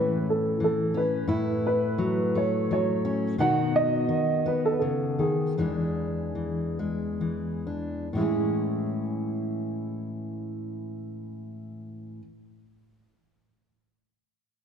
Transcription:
0.00 1.26 A2 medium
0.00 0.59 E3 soft
0.00 0.26 G#3 soft
0.00 0.93 C#4 soft
0.00 0.61 E4 medium
0.00 0.26 B4 medium
0.30 0.63 A4 medium
0.60 1.26 E3 soft
0.64 0.98 A4 medium
0.94 1.25 C#4 medium
0.94 1.65 B4 medium
1.27 3.38 A2 medium
1.27 3.38 E4 medium
1.67 2.38 B4 medium
1.98 2.69 F#3 medium
2.35 3.35 A3 soft
2.35 2.71 C#5 medium
2.71 3.35 F#3 medium
2.71 3.20 C#5 medium
3.05 3.35 C#4 soft
3.38 4.09 B2 medium
3.38 4.07 D#3 soft
3.38 4.45 B3 medium
3.38 5.52 D#4 medium
3.38 5.53 F#4 medium
3.38 3.76 F#5 medium
3.76 4.48 D#5 medium
4.09 5.17 D#3 medium
4.46 5.52 B3 soft
4.46 4.65 B4 medium
4.65 4.72 A4 medium
4.72 4.78 B4 medium
4.79 5.18 C#3 soft
4.79 5.20 A4 medium
5.19 5.56 D#3 soft
5.19 7.63 G#4 medium
5.58 8.14 E2 medium
5.58 6.34 E3 soft
5.58 6.78 G#3 soft
5.58 7.65 D4 soft
6.35 7.20 E3 soft
6.79 8.08 G#3 soft
7.21 8.07 E3 soft
7.67 8.08 D4 soft
8.13 12.20 A2 soft
8.13 12.22 E3 soft
8.13 12.24 G#3 soft
8.13 12.19 E4 medium
8.19 12.26 C#4 soft
8.19 12.28 G#4 soft

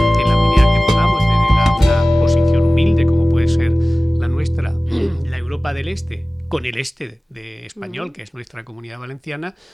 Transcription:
0.00 0.16 A1 medium
0.00 0.56 A2 medium
0.00 0.54 E3 medium
0.00 0.55 G3 medium
0.00 0.56 C4 medium
0.00 0.57 G4 medium
0.00 1.77 C6 loud
0.25 0.47 A1 medium
0.25 closed hi-hat medium
0.56 0.79 A1 medium
0.56 0.87 E3 soft
0.56 0.87 G3 medium
0.56 0.86 C4 medium
0.56 0.85 G4 medium
0.56 kick medium
0.56 closed hi-hat medium
0.87 1.10 A1 medium
0.87 1.50 A2 soft
0.87 1.50 E3 medium
0.87 1.50 G3 medium
0.87 1.49 C4 medium
0.87 1.47 G4 medium
0.87 cross-stick medium
0.87 closed hi-hat medium
1.19 1.41 A1 medium
1.19 closed hi-hat soft
1.48 1.71 A1 medium
1.48 1.80 G3 soft
1.48 1.81 C4 soft
1.48 1.80 G4 medium
1.48 kick medium
1.66 floor tom medium
1.77 6.62 E1 medium
1.77 6.63 E2 medium
1.77 6.64 B2 medium
1.77 6.66 E3 medium
1.77 kick medium
1.82 6.68 G3 medium
1.82 6.69 D4 medium
1.82 6.70 E4 medium
1.82 ride medium

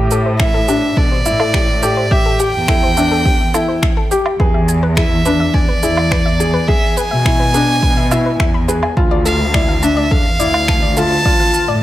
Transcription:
0.00 0.89 A2 loud
0.00 0.20 G4 loud
0.11 0.19 A4 loud
0.11 shaker medium
0.26 0.33 C5 medium
0.40 0.58 E4 medium
0.40 0.48 E5 medium
0.40 0.99 E5 medium
0.40 finger snap medium
0.40 kick loud
0.54 0.66 A4 loud
0.68 1.05 D4 medium
0.68 0.76 G4 loud
0.68 shaker medium
0.97 1.16 B2 medium
0.97 1.05 A4 loud
0.97 2.13 D5 loud
0.97 kick loud
1.12 1.19 C5 medium
1.25 2.32 A2 medium
1.25 1.62 E4 medium
1.25 1.33 E5 medium
1.25 shaker medium
1.40 1.51 A4 loud
1.40 low woodblock medium
1.54 1.62 G4 loud
1.54 finger snap medium
1.54 kick loud
1.83 2.01 G4 medium
1.83 1.90 A4 loud
1.83 shaker medium
1.97 2.05 C5 medium
2.11 2.48 G4 loud
2.11 2.41 E5 loud
2.11 2.19 E5 medium
2.11 kick loud
2.26 2.37 A4 loud
2.40 2.48 G4 loud
2.40 4.11 G5 loud
2.40 shaker medium
2.54 3.75 E2 medium
2.68 2.87 E4 medium
2.68 2.76 A4 loud
2.68 finger snap loud
2.68 kick loud
2.83 2.91 C5 medium
2.97 3.34 D4 medium
2.97 3.05 E5 medium
2.97 shaker medium
3.11 3.23 A4 loud
3.25 3.33 G4 loud
3.25 kick loud
3.54 3.91 E4 medium
3.54 3.62 A4 loud
3.54 low woodblock medium
3.54 shaker medium
3.68 3.76 C5 medium
3.82 3.90 E5 medium
3.82 finger snap medium
3.82 kick loud
3.97 4.08 A4 loud
4.11 4.30 G4 medium
4.11 4.19 G4 loud
4.11 shaker medium
4.26 low woodblock medium
4.40 5.47 E2 loud
4.40 4.77 G#4 loud
4.40 4.48 B4 medium
4.40 kick loud
4.54 4.62 E5 medium
4.68 4.76 G#5 medium
4.68 shaker medium
4.83 4.94 B4 loud
4.97 5.15 E4 medium
4.97 5.05 G#4 loud
4.97 5.55 E5 loud
4.97 finger snap loud
4.97 kick loud
5.25 5.63 D4 medium
5.25 5.33 B4 loud
5.25 shaker medium
5.40 5.48 E5 medium
5.54 5.73 E2 medium
5.54 6.69 D5 loud
5.54 5.62 G#5 medium
5.54 kick loud
5.68 5.80 B4 loud
5.83 6.89 E2 medium
5.83 6.20 E4 medium
5.83 5.90 G#4 loud
5.83 shaker medium
5.97 low woodblock medium
6.11 6.19 B4 loud
6.11 finger snap loud
6.11 kick loud
6.25 6.33 E5 medium
6.40 6.58 G#4 medium
6.40 6.47 G#5 medium
6.40 shaker medium
6.54 6.65 B4 loud
6.67 6.76 G#4 loud
6.67 7.05 G#4 loud
6.67 6.98 E5 loud
6.67 kick loud
6.96 7.05 B4 loud
6.96 8.68 G#5 loud
6.96 shaker medium
7.11 7.81 B2 medium
7.11 7.19 E5 medium
7.25 7.44 E4 medium
7.25 7.33 G#5 medium
7.25 finger snap medium
7.25 kick loud
7.40 7.51 B4 loud
7.54 7.91 D4 medium
7.54 7.62 G#4 loud
7.54 shaker medium
7.83 8.32 B2 loud
7.83 7.90 B4 medium
7.83 kick loud
7.97 8.05 E5 medium
8.11 8.48 E4 medium
8.11 8.19 E6 medium
8.11 low woodblock medium
8.11 shaker medium
8.26 8.30 B4 medium
8.40 8.89 E2 medium
8.40 8.51 E5 loud
8.40 finger snap medium
8.40 kick loud
8.54 8.59 B5 medium
8.68 8.87 G#4 medium
8.68 8.80 B4 loud
8.68 shaker medium
8.83 8.87 G#5 medium
8.83 low woodblock medium
8.97 10.04 D2 loud
8.97 9.34 F4 medium
8.97 9.05 A5 medium
8.97 kick loud
9.11 9.23 D5 loud
9.25 9.33 A4 loud
9.25 9.85 F5 loud
9.25 shaker medium
9.54 9.73 E4 medium
9.54 9.62 D5 loud
9.54 finger snap loud
9.54 kick loud
9.68 9.76 F5 medium
9.83 10.20 D4 medium
9.83 10.13 E5 loud
9.83 9.90 A5 medium
9.83 shaker medium
9.97 10.08 D5 loud
10.11 10.30 E2 medium
10.11 10.19 A4 medium
10.11 10.99 F5 loud
10.11 kick loud
10.40 11.47 D2 medium
10.40 10.77 E4 medium
10.40 10.47 D5 loud
10.40 shaker medium
10.54 10.62 F5 medium
10.54 low woodblock medium
10.68 10.76 A5 medium
10.68 finger snap medium
10.68 kick loud
10.82 10.94 D5 loud
10.97 11.15 F4 medium
10.97 11.05 A4 loud
10.97 11.82 A5 loud
10.97 shaker medium
11.25 11.62 F4 loud
11.25 11.33 D5 loud
11.25 kick loud
11.40 11.47 F5 medium
11.54 11.62 A5 medium
11.54 shaker medium
11.68 11.82 A2 medium
11.68 11.80 D5 loud

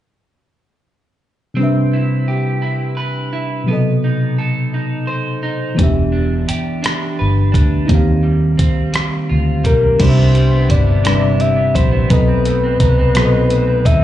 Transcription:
1.54 3.63 C3 soft
1.54 3.64 G3 soft
1.54 3.68 C4 medium
1.59 3.65 D4 soft
1.59 3.66 B4 soft
1.63 3.67 E5 medium
1.93 2.61 E4 soft
2.28 3.75 G4 soft
2.62 3.32 E4 soft
2.97 4.42 B4 medium
3.33 3.75 E4 medium
3.64 5.73 B2 soft
3.64 5.74 F#3 soft
3.68 5.75 C3 soft
3.68 7.18 B3 medium
3.68 5.76 A4 soft
3.73 5.77 D#5 medium
4.04 4.73 D#4 soft
4.39 5.86 A4 soft
4.74 5.42 D#4 medium
5.07 5.85 C5 medium
5.43 5.85 D#4 medium
5.74 7.83 E3 medium
5.74 7.88 E3 medium
5.74 7.84 B3 medium
5.79 6.45 E1 medium
5.79 7.85 D4 soft
5.79 7.86 G4 medium
5.79 kick medium
5.79 closed hi-hat medium
5.83 7.88 E5 medium
6.12 6.81 D4 soft
6.48 9.29 G4 soft
6.48 muted fingered electric bass stroke soft
6.48 closed hi-hat medium
6.83 7.51 D4 medium
6.83 cross-stick medium
6.83 closed hi-hat medium
7.19 7.52 G1 medium
7.19 7.96 B4 medium
7.52 7.86 D2 medium
7.52 7.95 D4 soft
7.52 kick medium
7.52 closed hi-hat medium
7.86 9.99 D#3 medium
7.86 9.95 A#3 soft
7.86 9.94 D#4 medium
7.86 kick medium
7.86 closed hi-hat medium
7.90 8.56 D#2 medium
7.90 9.96 C4 medium
7.90 9.97 G4 soft
7.95 9.98 F5 medium
8.23 8.93 G3 soft
8.57 10.18 C4 soft
8.57 muted fingered electric bass stroke soft
8.57 kick medium
8.57 closed hi-hat medium
8.93 9.64 G3 soft
8.93 cross-stick medium
8.93 closed hi-hat medium
9.29 9.62 D2 medium
9.29 10.00 F4 medium
9.64 9.97 B1 medium
9.64 10.33 G3 soft
9.64 10.03 A#4 medium
9.64 kick medium
9.64 closed hi-hat medium
9.98 10.66 C2 medium
9.98 10.74 C3 medium
9.98 11.02 C3 medium
9.98 10.75 G3 medium
9.98 10.76 D4 medium
9.98 10.68 E4 medium
9.98 10.76 G4 medium
9.98 10.72 C5 medium
9.98 kick medium
9.98 closed hi-hat medium
9.98 crash medium
10.03 10.08 D5 medium
10.09 10.80 E5 medium
10.18 10.51 B3 soft
10.34 11.38 G3 soft
10.34 closed hi-hat soft
10.52 10.87 B3 medium
10.69 11.71 G1 medium
10.69 11.03 E4 medium
10.69 11.42 D5 loud
10.69 kick medium
10.69 closed hi-hat medium
10.87 11.19 B3 medium
11.04 12.17 C3 medium
11.04 11.80 C3 medium
11.04 11.81 G3 medium
11.04 11.81 D4 medium
11.04 11.73 E4 medium
11.04 11.82 B4 medium
11.04 cross-stick medium
11.04 closed hi-hat medium
11.08 11.13 D5 soft
11.15 11.85 E5 medium
11.20 11.56 B3 soft
11.40 12.17 G3 soft
11.40 11.76 E5 medium
11.40 closed hi-hat soft
11.56 11.92 B3 soft
11.74 12.07 A#1 medium
11.74 12.09 E4 medium
11.74 12.10 C5 medium
11.74 kick medium
11.74 closed hi-hat medium
11.92 12.28 B3 soft
12.09 12.77 B1 medium
12.09 13.15 B2 medium
12.09 12.85 B2 medium
12.09 12.86 F#3 medium
12.09 12.86 C4 medium
12.09 12.79 D#4 medium
12.09 12.87 A4 medium
12.09 13.87 B4 loud
12.09 kick loud
12.09 closed hi-hat medium
12.13 12.87 D#5 medium
12.28 12.62 C4 soft
12.45 13.49 A3 soft
12.45 closed hi-hat soft
12.64 12.97 C4 medium
12.80 13.82 C2 medium
12.80 13.16 D#4 medium
12.80 kick medium
12.80 closed hi-hat medium
12.98 13.32 C4 soft
13.15 13.91 B2 medium
13.15 14.04 B2 medium
13.15 13.91 F#3 medium
13.15 13.92 C4 medium
13.15 13.84 D#4 medium
13.15 13.92 A4 medium
13.15 13.24 C5 medium
13.15 cross-stick medium
13.15 closed hi-hat medium
13.25 13.96 D#5 medium
13.33 13.66 C4 soft
13.50 14.04 A3 soft
13.50 closed hi-hat soft
13.67 14.00 C4 soft
13.85 14.04 D#2 medium
13.85 14.04 D#4 medium
13.85 14.04 E5 loud
13.85 kick medium
13.85 closed hi-hat medium

